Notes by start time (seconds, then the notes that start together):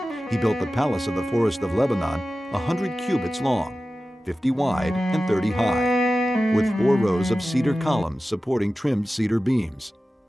0.02 E4
0.10 D4
0.18 C#4
0.27 B3
0.61 D4
0.67 C#4
1.58 C#4
2.54 B3
4.55 F#3
5.53 B3
6.35 A3
6.71 G3
7.10 F#3
7.48 E3